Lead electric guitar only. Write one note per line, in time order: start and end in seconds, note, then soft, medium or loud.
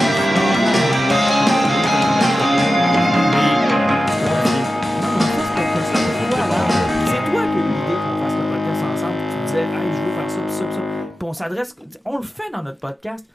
0.00 0.88 E5 medium
1.11 1.30 F5 loud
1.30 1.47 G#5 loud
1.48 1.67 G5 medium
1.69 1.85 F5 medium
1.87 2.22 G#5 loud
2.23 2.28 G5 loud
2.43 3.72 F5 medium